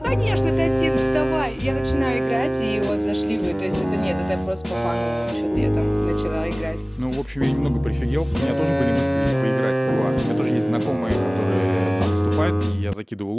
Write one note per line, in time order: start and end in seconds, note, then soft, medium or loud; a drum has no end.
0.01 3.70 D#4 soft
0.01 3.72 G#4 soft
0.06 1.55 G#1 medium
0.06 3.74 C4 soft
0.06 brush sweep soft
0.11 1.57 C3 medium
0.11 3.76 G4 soft
0.96 brush sweep soft
0.96 snare soft
0.96 hi-hat pedal soft
1.58 1.87 G1 medium
1.58 snare soft
1.65 2.91 C3 medium
1.89 3.38 D#2 medium
1.89 3.74 F4 soft
1.89 brush sweep soft
2.82 brush sweep soft
2.82 snare soft
2.82 hi-hat pedal soft
2.90 3.53 G#2 medium
3.42 3.70 D2 medium
3.42 snare soft
3.51 3.85 G2 medium
3.71 5.53 D#2 medium
3.71 5.56 D#3 soft
3.71 5.52 A#3 soft
3.71 5.57 C#4 soft
3.71 brush sweep soft
3.71 snare soft
3.76 5.58 F#4 soft
3.83 4.52 F#2 medium
4.65 brush sweep soft
4.65 snare soft
4.65 hi-hat pedal soft
4.72 5.33 A#2 medium
5.27 snare soft
5.32 7.14 G#2 medium
5.51 7.37 G#1 medium
5.51 7.39 F#3 soft
5.51 7.40 A#3 soft
5.57 7.40 C4 soft
5.57 brush sweep soft
5.62 7.44 G#4 soft
6.51 brush sweep soft
6.51 snare soft
6.51 hi-hat pedal soft
7.11 snare soft
7.41 8.30 C#2 medium
7.41 7.97 D#3 soft
7.41 7.97 A#3 soft
7.41 7.97 C4 soft
7.41 7.97 F4 soft
7.41 brush sweep soft
7.41 snare soft
8.32 9.22 F2 medium
8.32 snare medium
8.32 hi-hat pedal medium
8.41 9.34 C#3 medium
8.95 snare soft
9.24 10.14 C3 medium
9.24 brush sweep soft
9.24 snare soft
9.32 10.21 C3 medium
9.88 10.15 D#3 medium
9.88 10.15 A#3 medium
9.88 10.15 C4 medium
9.88 10.15 F4 medium
10.17 11.06 A#2 medium
10.17 snare soft
10.17 hi-hat pedal soft
10.24 10.87 G#2 medium
10.80 snare soft
10.85 11.17 F2 medium
11.10 11.98 G#2 medium
11.10 11.65 F#3 soft
11.10 11.65 B3 soft
11.10 11.65 D4 soft
11.10 11.66 G#4 medium
11.10 brush sweep soft
11.10 snare soft
11.15 12.07 F#2 medium
12.00 12.90 F#2 medium
12.00 snare soft
12.00 hi-hat pedal medium
12.05 12.77 G#2 medium
12.31 snare soft
12.61 snare soft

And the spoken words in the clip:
конечно, Татин, вставай! Я начинаю играть, и вот зашли вы. То есть это нет, это просто по фану, что-то я там начала играть. Ну, в общем, я немного прифигел. У меня тоже были мысли поиграть в Гуа. У меня тоже есть знакомые, которые там выступают, и я закидывал